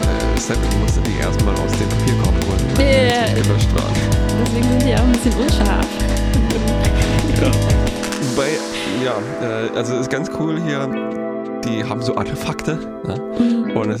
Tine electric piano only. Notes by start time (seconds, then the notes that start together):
Already playing: C4 E4 G4 B4
0.00 A3 C4 E4
0.05 G4 B4
1.21 A3 C4 E4 G4 B4
1.38 A3 C4 E4 G4 B4
2.30 A3 C4 E4
2.35 G4 B4
2.73 G#3 B3 D4
2.77 E4 B4
3.94 G#3 B3 D4 E4 B4
4.11 G#3 B3 D4 E4 B4
5.04 G#3 B3 D4
5.08 E4 B4
5.46 G#3 B3 D4
5.50 E4 B4
6.67 G#3 B3 D4 E4 B4
6.83 G#3 B3 D4 E4 B4
7.67 G#3 B3 D4
7.72 E4 B4
8.18 A3 C4 E4
8.23 G4 B4
10.91 A3 C4 E4
10.95 G4 B4
13.64 G#3 B3 D4
13.68 E4 B4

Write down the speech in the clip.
äh, Seven musste die erstmal aus dem Papierkorb holen, weil die Ja. natürlich gelöscht waren. Deswegen sind die auch ein bisschen unscharf. Ja. Wobei, ja, äh, also ist ganz cool hier. Die haben so Artefakte ne? Mhm. und es